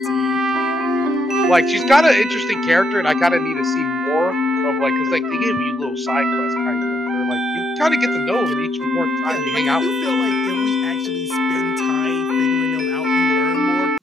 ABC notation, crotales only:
X:1
M:7/8
L:1/16
Q:1/4=120
K:Gmix
V:1 name="Crotales"
b'2 z8 e''4 | b''6- b'' z6 z | z12 z2 | z12 z2 |
z2 a''6- a'' z4 z | z4 e'' g'' a''6 d'' g'' | a''6- a'' z3 e''4- | e''2 z2 d''6- d'' z3 |]